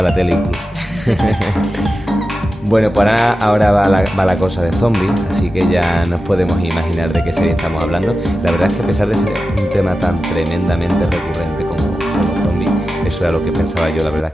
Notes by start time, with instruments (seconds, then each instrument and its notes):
0.01 shaker
0.09 sub bass G1, ambient pad A#3, synth pluck F5, kick
0.25 ambient pad D4
0.31 synth pluck D5, open hi-hat, low bongo
0.45 kick, shaker
0.53 finger snap
0.62 ambient pad G4
0.75 open hi-hat
0.89 shaker
1.19 sub bass G1, synth pluck G5, kick, open hi-hat, low bongo
1.33 synth pluck G5, shaker
1.41 sub bass G1, finger snap
1.55 low bongo, shaker
1.64 open hi-hat
1.77 low bongo, shaker
1.85 sub bass G1, synth pluck G5, kick
2.07 synth pluck A#5, open hi-hat, low bongo
2.21 synth pluck A#5, shaker
2.30 finger snap
2.43 kick
2.52 open hi-hat
2.66 shaker
2.96 kick, open hi-hat, low bongo
3.10 shaker
3.17 sub bass F1, finger snap
3.32 shaker
3.40 open hi-hat
3.54 shaker
3.62 sub bass G1, kick
3.84 open hi-hat, low bongo
3.98 kick, shaker
4.06 finger snap
4.28 open hi-hat
4.42 shaker
4.72 sub bass G1, kick, open hi-hat, low bongo
4.86 shaker
4.94 sub bass G1, finger snap
5.08 low bongo, shaker
5.16 open hi-hat
5.30 low bongo, shaker
5.38 sub bass G1, kick
5.61 open hi-hat, low bongo
5.74 shaker
5.83 finger snap
5.96 kick
6.05 open hi-hat
6.18 shaker
6.49 kick, open hi-hat, low bongo
6.62 shaker
6.71 finger snap
6.84 shaker
6.93 sub bass G1, open hi-hat
7.06 sub bass A#1, shaker
7.14 sub bass G1, synth texture D4 D5, synth pluck F5, kick
7.37 synth pluck D5, open hi-hat, low bongo
7.51 kick, shaker
7.59 finger snap
7.81 synth pluck C5, open hi-hat
7.95 shaker
8.03 synth pluck A#4
8.25 sub bass G1, kick, open hi-hat, low bongo
8.39 shaker
8.47 sub bass G1, finger snap
8.61 low bongo, shaker
8.69 open hi-hat
8.83 low bongo, shaker
8.91 sub bass G1, kick
9.14 open hi-hat, low bongo
9.27 synth pluck C5, shaker
9.36 finger snap
9.49 kick
9.57 synth pluck C5, open hi-hat
9.71 synth pluck C5, shaker
10.02 kick, open hi-hat, low bongo
10.16 shaker
10.23 sub bass F1, finger snap
10.37 shaker
10.46 open hi-hat
10.59 shaker
10.68 sub bass G1, kick
10.90 open hi-hat, low bongo
11.04 kick, shaker
11.12 finger snap
11.34 open hi-hat
11.48 shaker
11.78 sub bass G1, kick, open hi-hat, low bongo
11.92 shaker
12.00 sub bass G1, finger snap
12.14 low bongo, shaker
12.22 open hi-hat
12.36 low bongo, shaker
12.44 sub bass G1, kick
12.67 open hi-hat, low bongo
12.80 shaker
12.88 finger snap
13.02 kick
13.11 open hi-hat
13.24 shaker
13.47 shaker
13.55 kick, open hi-hat, low bongo
13.69 shaker
13.77 finger snap
13.91 shaker
13.99 sub bass G1, open hi-hat
14.13 shaker